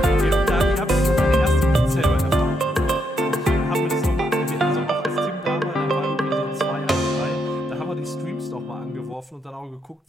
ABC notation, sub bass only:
X:1
M:4/4
L:1/16
Q:"Swing 16ths" 1/4=105
K:F
V:1 name="Sub bass" clef=bass
G,,,3 F,,,2 z G,,,2 C,,2 D,, C,, C,2 C,, z | z16 | z16 | z16 |]